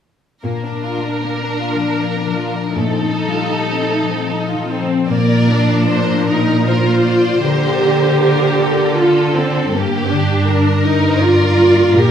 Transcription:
0.44 2.76 A#2 soft
0.44 1.08 A#2 soft
0.44 0.62 A#3 soft
0.44 2.72 D4 soft
0.44 2.72 A#4 soft
0.65 0.84 D4 soft
0.72 1.23 A#3 soft
0.83 1.04 F4 soft
0.97 1.42 A3 soft
1.04 1.24 D4 soft
1.23 1.43 A#3 soft
1.23 2.50 A#3 soft
1.43 1.62 D4 soft
1.49 1.99 D4 soft
1.61 1.81 F4 soft
1.75 2.25 F3 soft
1.79 2.00 D4 soft
1.99 2.19 A#3 soft
1.99 2.78 D4 soft
2.18 2.38 D4 soft
2.26 4.01 F3 soft
2.35 2.56 F4 soft
2.51 2.79 A#3 soft
2.51 2.75 D4 soft
2.73 3.36 A#2 soft
2.73 5.09 A#2 soft
2.73 2.92 A3 soft
2.73 4.69 D#4 soft
2.73 4.88 A4 soft
2.93 3.12 C4 soft
3.01 3.50 A3 soft
3.11 3.31 D#4 soft
3.26 3.69 G3 soft
3.32 3.51 F4 soft
3.51 4.81 A3 soft
3.51 3.70 D#4 soft
3.71 3.89 C4 soft
3.77 4.27 D#4 soft
3.89 4.09 A3 soft
4.03 4.53 F3 soft
4.08 4.28 C4 soft
4.28 5.13 D#4 soft
4.28 4.49 D#4 soft
4.48 4.69 F4 soft
4.54 5.48 F3 soft
4.68 5.06 C4 soft
4.68 4.89 D#4 soft
4.82 5.13 A3 soft
4.88 5.09 C4 soft
5.09 7.39 A#2 soft
5.09 7.47 A#2 soft
5.09 5.50 A#3 soft
5.09 5.85 A#4 soft
5.09 5.86 D5 soft
5.49 9.39 F3 soft
5.49 6.28 D4 soft
5.89 9.36 D4 soft
5.89 6.66 A#4 soft
5.89 6.28 C5 soft
6.27 6.67 D#4 soft
6.27 8.97 A#4 soft
6.27 6.65 A#4 soft
6.66 8.19 F4 soft
6.66 7.44 F4 soft
6.66 7.04 A#4 soft
6.66 7.05 C5 soft
7.05 7.81 A#3 soft
7.05 8.19 C5 soft
7.05 7.43 D5 soft
7.42 9.70 D3 soft
7.42 9.78 D3 soft
7.42 8.96 G4 medium
7.42 8.21 A#4 soft
7.82 11.58 A#3 soft
8.21 11.20 F4 soft
8.21 8.59 A#4 soft
8.21 8.61 C5 soft
8.60 9.75 A4 soft
8.60 8.98 A#4 soft
8.60 12.10 D5 soft
8.98 9.37 F4 soft
8.98 9.75 A4 soft
8.98 10.83 A#4 soft
9.36 9.74 C4 soft
9.36 10.47 D4 soft
9.75 12.00 G2 soft
9.75 11.93 G2 soft
9.75 10.12 A#3 soft
9.75 10.49 G4 soft
10.12 12.00 D3 soft
10.12 10.84 D4 soft
10.47 12.10 D4 soft
10.47 11.21 A#4 soft
10.47 11.95 A#4 soft
10.84 11.21 D#4 soft
10.84 12.10 A#4 soft
11.20 12.00 F4 soft
11.20 11.97 F4 medium
11.20 11.96 D5 soft
11.60 12.10 A#3 soft
11.95 12.10 A#2 soft
11.95 12.10 G4 medium
11.95 12.10 A#4 soft

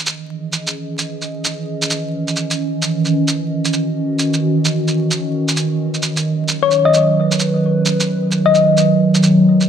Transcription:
0.00 9.68 D#3 medium
0.00 6.02 E3 medium
0.00 0.29 A#3 medium
0.00 9.68 C#4 medium
0.00 3.30 G#4 medium
0.00 9.68 D#5 medium
0.06 shaker medium
0.53 shaker medium
0.67 shaker soft
0.98 shaker soft
1.21 shaker soft
1.44 shaker medium
1.82 shaker medium
1.90 shaker medium
2.28 shaker soft
2.36 shaker soft
2.50 shaker soft
2.82 shaker soft
3.05 shaker soft
3.19 7.25 F#4 medium
3.28 shaker medium
3.65 shaker medium
3.73 shaker soft
4.19 shaker soft
4.33 shaker soft
4.65 shaker soft
4.88 shaker soft
5.11 shaker soft
5.48 shaker soft
5.57 shaker soft
5.94 shaker soft
6.02 9.68 F#3 medium
6.02 shaker soft
6.17 shaker soft
6.48 9.68 B4 medium
6.48 shaker soft
6.63 6.82 C#5 medium
6.71 shaker soft
6.85 7.17 D#5 medium
6.94 shaker soft
7.31 shaker soft
7.39 shaker soft
7.85 shaker soft
8.00 shaker soft
8.31 shaker soft
8.46 9.08 D#5 medium
8.54 shaker soft
8.77 shaker soft
9.14 shaker soft
9.23 shaker soft
9.60 shaker soft

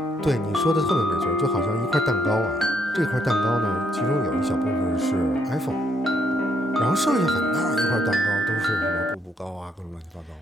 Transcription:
0.00 3.34 D#3 medium
0.00 0.54 D#4 medium
0.19 0.88 G3 medium
0.54 1.21 F4 medium
0.54 0.89 D6 medium
0.88 2.94 G3 medium
0.88 1.94 D#6 medium
1.22 1.91 F4 medium
1.57 2.24 D4 medium
1.92 2.67 F4 medium
1.92 2.62 F6 loud
2.25 2.66 D4 medium
2.60 5.36 G#2 medium
2.60 3.31 G6 loud
2.94 3.63 G3 medium
3.28 3.97 D#4 medium
3.28 4.63 D#6 medium
3.64 5.70 G3 medium
3.97 4.66 D#4 medium
4.32 5.01 C4 medium
4.66 6.04 D#4 medium
5.01 7.08 C4 medium
5.36 8.11 C3 medium
5.70 6.39 G3 medium
6.04 6.73 D#4 medium
6.04 6.70 F6 medium
6.39 8.46 G3 medium
6.74 7.42 D#4 medium
6.74 7.28 D#6 medium
7.09 7.76 A#3 medium
7.28 7.74 F6 loud
7.42 8.81 D#4 medium
7.77 8.18 A#3 medium
7.77 8.12 G6 medium
8.12 9.14 F2 medium
8.12 8.65 A6 loud
8.47 9.14 D#3 medium
8.64 9.14 F6 medium
8.82 9.14 D4 medium

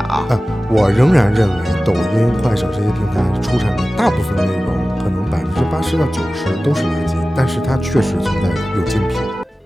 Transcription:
0.00 0.35 A1 medium
0.00 0.77 G3 medium
0.00 0.79 G3 medium
0.00 0.47 B3 medium
0.00 0.77 B3 medium
0.00 0.79 E4 medium
0.00 0.83 E4 medium
0.00 0.66 G4 medium
0.00 0.79 A4 loud
0.00 0.14 D5 medium
0.00 0.75 G5 medium
0.00 0.75 A5 medium
0.00 0.75 E6 medium
0.17 0.83 A4 medium
0.48 0.72 A1 medium
0.48 1.08 B3 medium
0.76 1.01 B1 loud
0.76 1.84 F#3 medium
0.76 1.85 B3 medium
0.76 1.85 D#4 medium
0.76 1.86 A#4 medium
0.76 1.35 F#5 loud
0.76 5.53 F#5 medium
0.76 3.15 A#5 medium
0.76 7.93 D#6 medium
1.07 1.55 B1 loud
1.07 1.67 A#3 medium
1.36 1.97 F#3 medium
1.36 1.64 F#5 loud
1.65 2.03 D#2 medium
1.65 2.27 A#3 medium
1.65 1.94 C#5 medium
1.95 3.04 F#3 medium
1.95 3.05 B3 medium
1.95 3.05 D#4 medium
1.95 2.82 D#5 medium
1.99 2.86 F#3 medium
1.99 2.05 A4 medium
2.05 3.09 A#4 medium
2.27 2.75 B1 medium
2.27 2.43 G#3 medium
2.43 3.46 A#3 medium
2.58 4.96 D#4 medium
2.88 3.11 A#1 medium
2.88 3.76 F#3 medium
3.16 3.41 B1 loud
3.16 5.57 B2 medium
3.16 4.24 F#3 medium
3.16 4.24 B3 medium
3.16 4.25 D#4 medium
3.16 4.25 G#4 loud
3.16 5.54 A#5 medium
3.47 3.95 B1 medium
3.47 4.07 A#3 medium
3.47 3.75 D#5 loud
3.77 4.35 F#3 medium
3.77 4.08 C#5 medium
4.06 4.43 D#2 medium
4.06 4.37 B4 medium
4.36 5.44 F#3 medium
4.36 5.26 F#3 medium
4.36 5.44 B3 medium
4.36 5.45 D#4 medium
4.36 5.45 A#4 medium
4.36 4.93 D#5 medium
4.66 5.14 B1 loud
4.66 5.63 A#3 medium
4.97 5.86 D#4 medium
5.26 5.50 D#2 medium
5.26 5.55 F#3 medium
5.56 5.80 E2 medium
5.56 7.96 E3 medium
5.56 6.64 E3 loud
5.56 6.64 B3 medium
5.56 7.94 B3 medium
5.56 6.65 D#4 medium
5.56 6.65 G#4 loud
5.56 7.94 D#5 medium
5.56 7.94 G#5 medium
5.86 6.34 E2 loud
5.86 6.46 D#4 medium
5.86 6.14 B4 medium
6.17 6.77 B3 medium
6.17 6.48 A#4 medium
6.46 6.82 G#2 medium
6.46 7.05 D#4 medium
6.46 6.74 C#5 loud
6.75 7.84 E3 medium
6.75 7.84 B3 medium
6.75 7.66 B3 medium
6.75 7.85 D#4 medium
6.75 6.84 G4 medium
6.75 7.62 D#5 loud
6.84 7.88 G#4 medium
7.06 7.54 E2 loud
7.06 8.02 D#4 medium
7.37 8.03 G#4 medium
7.66 7.96 E1 medium
7.66 8.56 B3 medium
7.96 8.20 G1 loud
7.96 9.43 G3 medium
7.96 9.04 G3 medium
7.96 9.05 B3 medium
7.96 9.05 E4 medium
7.96 9.05 A4 loud
7.96 9.43 B4 medium
7.96 9.43 G5 medium
7.96 9.43 A5 medium
7.96 9.43 E6 medium
8.26 8.74 G1 loud
8.26 8.86 E4 medium
8.26 8.57 B4 loud
8.56 9.16 B3 medium
8.56 8.85 A4 medium
8.87 9.23 B1 medium
8.87 9.43 E4 medium
8.87 9.17 A4 medium
9.14 9.43 G3 medium
9.14 9.43 B3 medium
9.14 9.43 E4 medium
9.14 9.43 A4 medium
9.14 9.43 B4 medium

